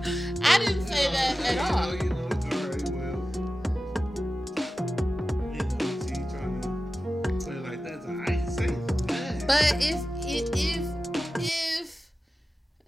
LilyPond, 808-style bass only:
\new Staff \with { instrumentName = "808-style bass" } { \clef bass \time 4/4 \key bes \phrygian \tempo 4 = 146 bes,,8. bes,8. bes,,4~ bes,,16 aes,,8. bes,,8 | b,,8 b,,16 fis,16 b,8 b,8 r8 b,,4 b,,8~ | b,,8. b,,8 bes,,16 b,,4~ b,,16 r8. b,8 | ges,,8 ges,16 ges,,16 ges,,8 des,8 r8 des,8. aes,,16 ges,,8~ |
ges,,8. ges,8. ges,,8 r2 | bes,,8 bes,,16 f,16 bes,8 bes,8 r8 bes,,8. bes,16 bes,,8~ | bes,,4. bes,,4~ bes,,16 r8. bes,8 | }